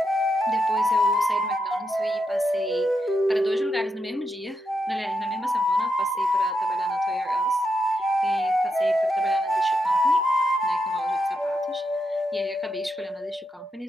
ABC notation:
X:1
M:3/4
L:1/16
Q:1/4=79
K:G
V:1 name="Flute"
g2 a2 b2 c'2 g f e2 | d2 B2 G4 z4 | g2 a2 b2 c'2 b2 a2 | g2 b2 a2 g2 f2 e2 |
g2 a2 b2 c'2 a2 g2 | d8- d2 z2 |]